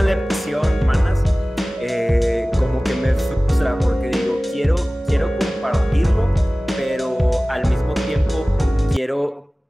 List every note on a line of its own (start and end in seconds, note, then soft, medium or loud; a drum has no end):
0.00 0.61 G#3 medium
0.00 0.62 F#4 medium
0.00 0.62 A#4 medium
0.00 0.95 C5 medium
0.00 0.06 C#5 medium
0.06 0.50 C#5 medium
0.30 snare loud
0.30 closed hi-hat loud
0.61 0.86 G#3 medium
0.61 0.86 F#4 medium
0.61 0.87 A#4 medium
0.61 0.87 C#5 loud
0.61 kick medium
0.61 closed hi-hat medium
0.82 kick loud
0.92 1.20 F#1 loud
0.92 1.85 F#3 medium
0.92 1.85 E4 medium
0.92 1.86 G#4 medium
0.92 1.86 B4 loud
0.92 kick loud
0.92 closed hi-hat medium
1.25 1.54 D#5 medium
1.25 kick medium
1.25 closed hi-hat medium
1.58 1.75 C#5 medium
1.58 snare loud
1.58 closed hi-hat loud
1.77 1.88 D#5 medium
1.88 2.49 E5 medium
1.88 closed hi-hat medium
2.09 kick loud
2.22 closed hi-hat medium
2.52 2.80 B1 medium
2.52 3.00 F#3 medium
2.52 3.01 E4 medium
2.52 3.01 G#4 medium
2.52 2.62 A4 medium
2.52 kick medium
2.52 closed hi-hat medium
2.56 3.47 C#5 medium
2.61 3.05 B4 medium
2.85 snare loud
2.85 snare medium
2.85 closed hi-hat loud
3.05 kick medium
3.15 3.41 F#3 medium
3.15 3.41 E4 medium
3.15 3.42 G#4 medium
3.15 3.42 B4 medium
3.15 closed hi-hat medium
3.36 3.49 F#1 medium
3.47 4.40 G#3 medium
3.47 4.41 C#4 loud
3.47 4.40 F#4 medium
3.47 4.41 A#4 medium
3.47 kick loud
3.47 closed hi-hat medium
3.80 4.09 C5 medium
3.80 kick medium
3.80 closed hi-hat medium
4.13 4.30 A#4 medium
4.13 snare loud
4.13 closed hi-hat loud
4.32 4.43 C5 medium
4.44 6.01 C#5 medium
4.44 closed hi-hat medium
4.64 kick loud
4.77 closed hi-hat loud
5.07 5.56 G#3 medium
5.07 5.56 F#4 medium
5.07 5.57 A#4 medium
5.07 5.17 C5 medium
5.07 kick medium
5.07 closed hi-hat medium
5.17 5.60 C#5 medium
5.41 snare loud
5.41 closed hi-hat loud
5.71 5.96 G#3 medium
5.71 5.97 F#4 medium
5.71 5.97 A#4 medium
5.71 5.98 C#5 loud
5.71 kick medium
5.71 closed hi-hat medium
5.92 kick loud
6.03 6.31 F#1 loud
6.03 6.95 F#3 medium
6.03 6.96 E4 medium
6.03 6.96 G#4 medium
6.03 6.97 B4 loud
6.03 kick loud
6.03 closed hi-hat medium
6.36 6.65 D#5 medium
6.36 kick medium
6.36 closed hi-hat medium
6.68 6.86 C#5 medium
6.68 snare loud
6.68 closed hi-hat loud
6.89 7.00 D#5 medium
6.99 7.60 E5 medium
6.99 closed hi-hat medium
7.20 kick loud
7.32 closed hi-hat medium
7.62 7.90 B1 medium
7.62 8.11 F#3 medium
7.62 8.12 E4 medium
7.62 8.12 G#4 medium
7.62 7.72 A4 medium
7.62 8.55 C#5 medium
7.62 kick medium
7.62 closed hi-hat medium
7.72 8.16 B4 medium
7.96 snare loud
7.96 snare medium
7.96 closed hi-hat loud
8.16 kick medium
8.26 8.51 F#3 medium
8.26 8.52 E4 medium
8.26 8.52 G#4 medium
8.26 8.53 B4 medium
8.26 closed hi-hat medium
8.47 8.58 F#1 medium
8.58 8.86 G#1 loud
8.58 8.97 G#3 medium
8.58 8.97 C#4 loud
8.58 8.97 F#4 medium
8.58 8.97 A#4 medium
8.58 kick loud
8.58 closed hi-hat medium
8.79 closed hi-hat medium
8.91 8.97 C5 medium
8.91 kick medium
8.91 closed hi-hat medium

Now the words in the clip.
pasión, hermanas. Eh, como que me frustra porque digo, quiero, quiero compartirlo, pero al mismo tiempo quiero